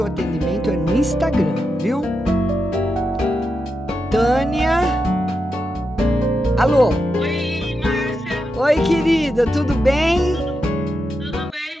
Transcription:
Already playing: upright bass C#2, nylon-string guitar C#3 B3 F4 A#4, tine electric piano F3 B3 D#4
0.18 upright bass C#2, nylon-string guitar E3 B3 D4, kick, cross-stick, closed hi-hat
0.40 upright bass C2, nylon-string guitar C3, tine electric piano C5, kick, closed hi-hat
0.63 tine electric piano E3 B3 D4 B4, closed hi-hat
0.87 upright bass C2, nylon-string guitar E3 B3 D4, tine electric piano C5, cross-stick, closed hi-hat
1.10 tine electric piano D5, kick, closed hi-hat
1.33 nylon-string guitar G2 E3 B3 D4, upright bass G2, kick, closed hi-hat
1.56 cross-stick, closed hi-hat
1.79 closed hi-hat
2.03 upright bass C2, nylon-string guitar A#3 E4, kick, closed hi-hat
2.25 upright bass F#1, nylon-string guitar F#3, tine electric piano A#3 E4 E5, kick, cross-stick, closed hi-hat
2.49 tine electric piano D5, closed hi-hat
2.72 upright bass F#1, nylon-string guitar A#3 E4 G4, tine electric piano E5, closed hi-hat
2.96 tine electric piano F#5, kick, closed hi-hat
3.19 upright bass C#2, nylon-string guitar C#3 A#3 E4 G4, kick, cross-stick, closed hi-hat
3.42 closed hi-hat
3.66 closed hi-hat
3.88 upright bass F#1, nylon-string guitar D4 A4 C#5, kick, cross-stick, closed hi-hat
4.11 upright bass B1, tine electric piano D3 A3 F#5, nylon-string guitar B3, kick, closed hi-hat
4.36 tine electric piano E5, closed hi-hat
4.55 upright bass B1, tine electric piano F5, cross-stick, closed hi-hat
4.60 tine electric piano F#5
4.81 nylon-string guitar D4 A4 C#5, tine electric piano F#5, kick, closed hi-hat
5.05 upright bass F#2, nylon-string guitar F#3, kick, closed hi-hat
5.28 cross-stick, closed hi-hat
5.52 nylon-string guitar D4 A4 C#5, closed hi-hat
5.75 upright bass B1, kick, closed hi-hat
5.98 upright bass A#1, tine electric piano D3 G#3 C4 D5, nylon-string guitar A#3 D4 G#4 C5, kick, cross-stick, closed hi-hat
6.21 tine electric piano C5, closed hi-hat
6.44 upright bass A#1, tine electric piano A#4, closed hi-hat
6.67 nylon-string guitar D4 G#4 C5, tine electric piano G#4, kick, closed hi-hat
6.90 upright bass F2, nylon-string guitar F3, kick, cross-stick, closed hi-hat
7.14 nylon-string guitar D4 G#4 C5, closed hi-hat
7.38 closed hi-hat
7.61 upright bass A#1, kick, cross-stick, closed hi-hat
7.84 upright bass A1, tine electric piano C#3 B3, nylon-string guitar A3 C#4 G#4 B4, kick, closed hi-hat
8.08 closed hi-hat
8.30 upright bass A1, nylon-string guitar C#4 G#4 B4, cross-stick, closed hi-hat
8.54 kick, closed hi-hat
8.76 upright bass F#1, tine electric piano E3 A#3, nylon-string guitar F#3 E4 G4 A#4, kick, closed hi-hat
9.00 cross-stick, closed hi-hat
9.24 closed hi-hat
9.46 upright bass F#2, nylon-string guitar A3 D4 F#4, kick, closed hi-hat
9.69 upright bass B1, nylon-string guitar B2, tine electric piano D3 A3, kick, cross-stick, closed hi-hat
9.94 closed hi-hat
10.15 upright bass D2, nylon-string guitar A3 D4 F#4, tine electric piano B4, closed hi-hat
10.40 tine electric piano C#5, kick, closed hi-hat
10.63 upright bass E2, tine electric piano D3 F#3 G#3, nylon-string guitar E3 D4 G#4 C#5, kick, cross-stick, closed hi-hat
10.87 closed hi-hat
11.10 closed hi-hat
11.33 upright bass E2, nylon-string guitar C#4 F#4 B4, kick, cross-stick, closed hi-hat

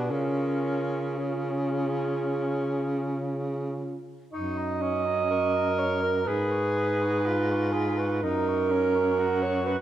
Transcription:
Already playing: baritone saxophone B2, tenor saxophone D4, alto saxophone G4, clarinet B4
0.09 baritone saxophone C#3, tenor saxophone C#4, alto saxophone F4, clarinet A#4
1.18 tenor saxophone C#4, alto saxophone F4, clarinet G#4
4.32 baritone saxophone F#2, tenor saxophone D#4, alto saxophone D#5, clarinet C#6
4.57 clarinet A#5
4.82 tenor saxophone C#4, clarinet C#6
5.05 clarinet A#5
5.30 tenor saxophone A#4, clarinet C#6
5.54 clarinet A#5
5.79 alto saxophone C#5, clarinet C#6
6.02 alto saxophone A#4, clarinet A#5
6.25 baritone saxophone G#2, tenor saxophone G#4, alto saxophone B4, clarinet B5
6.51 clarinet C#6
6.77 clarinet B5
7.02 clarinet C#6
7.26 tenor saxophone F4, clarinet B5
7.51 clarinet C#6
7.72 alto saxophone G#4, clarinet B5
7.97 alto saxophone B4, clarinet C#6
8.22 baritone saxophone F#2, tenor saxophone D#4, alto saxophone A#4, clarinet A#5
8.48 clarinet C#6
8.71 tenor saxophone C#4, clarinet A#5
8.95 clarinet C#6
9.19 tenor saxophone F#4, clarinet A#5
9.43 alto saxophone C#5, clarinet C#6
9.66 alto saxophone B4, clarinet A#5

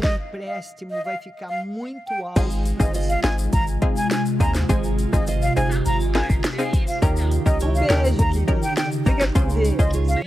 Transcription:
0.03 flute D#5, kick, snare
0.47 flute F5
0.91 flute D#5
1.05 flute F5
1.49 flute F5
2.07 flute G5
2.36 sub bass G#1, ambient pad C3 G#3 F4, nylon-string guitar G#3, synth stab C4 D#4 F4 G#4, kick, closed hi-hat, crash, shaker
2.50 shaker
2.65 closed hi-hat, shaker
2.80 sub bass G1, synth stab C4 D#4 F4 G#4, flute D#5, kick, shaker
2.94 nylon-string guitar F4 C5 D#5, closed hi-hat, shaker
3.09 flute F5, shaker
3.23 sub bass G#1, synth stab C4 D#4 F4 G#4, flute G#5, finger snap, snare, closed hi-hat, shaker
3.39 shaker
3.53 sub bass G#1, flute A#5, kick, closed hi-hat, shaker
3.67 shaker
3.82 synth stab C4 D#4 F4 G#4, kick, closed hi-hat
3.96 flute G#5, shaker
4.11 flute G#5, finger snap, snare, closed hi-hat, shaker
4.26 shaker
4.40 sub bass D#2, synth stab C4 D#4 F4 G#4, nylon-string guitar C5, flute A#5, kick, closed hi-hat, shaker
4.55 snare, shaker
4.69 sub bass G#1, nylon-string guitar G#3, synth stab C4 D#4 F4 G#4, ambient pad G4, kick, closed hi-hat, shaker
4.84 shaker
4.98 closed hi-hat, shaker
5.13 sub bass G#1, synth stab C4 D#4 F4 G#4, flute D#5, kick, shaker
5.27 nylon-string guitar F4 C5 D#5, closed hi-hat, shaker
5.42 flute F5, shaker
5.56 sub bass G1, synth stab C4 D#4 F4 G#4, flute G#5, closed hi-hat, shaker
5.71 shaker
5.86 sub bass G#1, flute A#5, closed hi-hat, shaker
6.00 shaker
6.15 synth stab C4 D#4 F4 G#4, flute G#5, snare, closed hi-hat, high timbale
6.30 sub bass G1, kick, shaker
6.44 finger snap, snare, closed hi-hat, shaker
6.58 synth stab C4 D#4 F4 G#4, flute F5, shaker
6.73 nylon-string guitar C5, kick, closed hi-hat, shaker
6.87 flute F5, shaker
7.02 sub bass D#2, ambient pad C#3 D#4, nylon-string guitar D#3, synth stab C#4 D#4 G4 A#4, kick, closed hi-hat, shaker
7.16 shaker
7.31 closed hi-hat, shaker
7.46 sub bass C#2, synth stab C#4 D#4 G4 A#4, flute D#5, kick, shaker
7.60 nylon-string guitar D#4 G4 C#5, closed hi-hat, shaker
7.75 flute F5, shaker
7.89 sub bass D#2, synth stab C#4 D#4 G4 A#4, flute G5, finger snap, snare, closed hi-hat, shaker
8.05 shaker
8.19 sub bass D#2, flute A#5, kick, closed hi-hat, shaker
8.33 shaker
8.48 synth stab C#4 D#4 G4 A#4, kick, closed hi-hat
8.63 flute G5, shaker
8.77 flute G5, finger snap, snare, closed hi-hat, shaker
8.92 shaker
9.06 sub bass G#1, synth stab C#4 D#4 G4 A#4, nylon-string guitar G4, flute A#5, kick, closed hi-hat, shaker
9.21 snare, shaker
9.35 sub bass C#2, nylon-string guitar C#3, synth stab C#4 F4 G#4 C5, ambient pad C#4 F4, kick, closed hi-hat, shaker
9.50 shaker
9.64 closed hi-hat, shaker
9.79 sub bass C#2, synth stab C#4 F4 G#4 C5, flute D#5, kick, shaker
9.93 nylon-string guitar F4 G#4 C#5, closed hi-hat, shaker
10.08 flute F5, shaker

